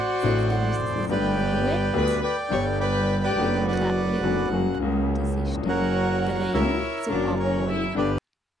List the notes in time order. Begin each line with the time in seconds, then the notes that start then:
Already playing: F#4 C5 D5 F#5
0.22 A1 A2 D3 A3 C4
0.26 F#4
0.81 F1
0.89 E2
0.95 F2
1.03 F#2
1.08 G1 G2 D3 G3 B3 G4 B4 D5 G5
1.93 D2 D3 G3 B3 G4 B4
1.98 B5
2.22 B4 D5 G5 B5
2.48 G1 G2 D3 G3 B3 C#5
2.53 G4 C#6
2.80 B4 D5 G5 B5
3.23 G4 B4 D5 G5
3.36 F#1 F#2 D3 F#3 B3
3.40 F#4
3.65 F#4 B4 D5
3.69 F#5
4.22 F#1 F#2 D3 F#3 B3 F#4
4.50 F#1 F#2 C#3 F#3 A#3 F#4
4.79 C#2 C#3 F#3 A#3
4.84 F#4
5.46 D#2
5.54 E2
5.60 F2
5.65 F#1 F#2 C#3 F#3 A#3 F#4 F#5
5.69 A#4 C#5
6.52 C#2 C#3 F#3 A#3 E4 F#4 A#4 C#5 E5
7.08 F#1 F#2 C#3 F#3 A#3 D4 D5
7.12 F#4
7.39 C#4 C#5
7.68 E4 E5
7.94 G1 G2 D3 G3 B3 D4 B4 D5
7.98 G4 B4